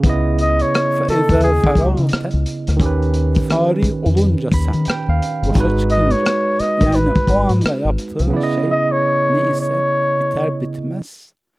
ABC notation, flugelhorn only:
X:1
M:4/4
L:1/16
Q:"Swing 16ths" 1/4=87
K:C#m
V:1 name="Flugelhorn"
z2 d c3 A2 G4 z4 | z16 | z2 d c3 d2 B4 z4 | z2 d c4 c6- c z2 |]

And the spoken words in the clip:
فَاِذَا فَرَغْتَ Fari olunca sen, boşa çıkınca, yani o anda yaptığın şey ne ise biter bitmez